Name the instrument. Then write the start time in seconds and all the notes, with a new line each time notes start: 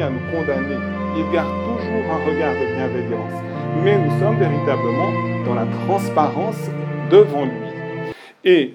cello
0.07 F2 F3 D4 D5
0.52 G3
0.96 C5
1.80 F3 C4 A4
2.25 C4
2.67 A2 F3
3.11 F4
3.53 A#2 D3 D4 F4
4.01 F4
4.50 E3 E4 C5
4.96 F3
5.42 G3 D4 A#4
6.36 D3 F3 D4
6.87 A4
7.38 C3 E3 E4 A4